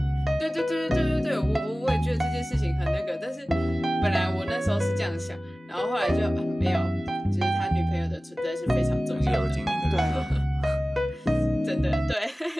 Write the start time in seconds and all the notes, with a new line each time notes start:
Already playing: C#2 D#3 G#3 B3 C#4 F#4 F#5
0.27 D#5
0.58 B4
0.89 B1 D#3 G#3 B3 C#4 F#4 D#5
1.43 C#2
1.55 E5
1.88 D#2 G#5
2.20 F#5
2.53 C#2
2.86 D#5
3.49 E2 E3 F#3 B3 C#4 E4 E5
3.55 G4
3.84 G5
4.02 F#2
4.15 E5
4.48 C#5, muted fingered electric bass stroke
4.66 G2
4.80 B4
5.12 F#2
5.78 B4
6.02 D5
6.08 E2 E3 B3 C#4 E4 G4 D#5
6.61 F#2
6.66 F#5
6.75 E5
7.07 G5, muted fingered electric bass stroke
7.25 G2
7.41 G5
7.71 E2
8.37 B4
8.66 B1 D3 G#3 B3 C#4 F#4 D#5
8.73 D#3
9.20 C#2
9.27 F#5
9.34 E5
9.66 G#5, muted fingered electric bass stroke
9.84 D#2
9.98 F#5
10.30 C#2
10.64 D#5
10.96 B4
11.26 B1 D#3 G#3 B3 C#4 D#4 D#5
11.79 C#2
11.93 E5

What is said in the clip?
对对对对对对对，我我我也觉得这件事情很那个，但是本来我那时候是这样想，然后后来就嗯没有，就是他女朋友的存在是非常重要的，还是有个精明的人、啊。真的对，